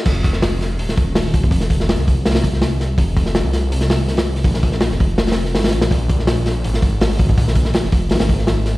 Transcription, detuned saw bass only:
X:1
M:4/4
L:1/16
Q:1/4=164
K:Fm
V:1 name="Detuned saw bass" clef=bass
F,,,8 E,,,8 | F,,,4- F,,, C,,8- C,,3 | F,,,4- F,,, C,,8- C,,3 | B,,,4- B,,, F,,,6- F,,, A,,,2 B,,,2 |
B,,,8 A,,,8 | B,,,4- B,,, F,,,3 A,,,8 |]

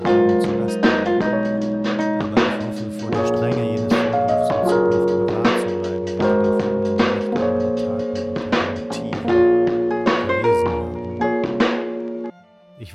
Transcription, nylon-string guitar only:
X:1
M:4/4
L:1/16
Q:"Swing 16ths" 1/4=78
K:Bbm
V:1 name="Nylon-string guitar"
F3 E E F ^D2 z2 D z4 z | z16 | z16 | F3 A d c B2 z2 A z4 z |]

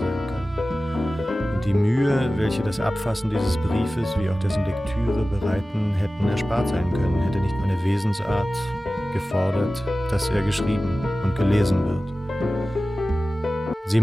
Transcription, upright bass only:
X:1
M:4/4
L:1/8
Q:"Swing" 1/4=174
K:B
V:1 name="Upright bass" clef=bass
B,,,4 D,,3 z | A,,,2 E,,2 D,,2 =A,,,2 | G,,,4 D,,4 | F,,2 C,,2 B,,,3 z |
E,,4 B,,,2 C,,2 | =C,,2 B,,,2 =G,,,4 | B,,,2- (3B,,, D,, F,, F,,,3 =C,, | B,,,4 F,,,3 =C,, |
B,,,4 F,,,4 | A,,,4 D,,4 |]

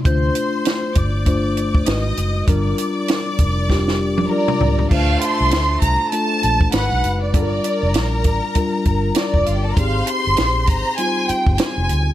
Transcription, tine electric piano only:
X:1
M:4/4
L:1/8
Q:"Swing 16ths" 1/4=99
K:Gm
V:1 name="Tine electric piano"
[A,DFc]3 z [A,DFc] z [_A,E_G_c] z | [G,DFB]3 z [G,DFG] z [G,DFB] z | [A,DFc]3 z [A,DFA]2 [_A,E_GB_c]2 | [G,DFAB]3 z [G,DFB]3 z |
[CEG_A]3 z [G,CEF]3 z |]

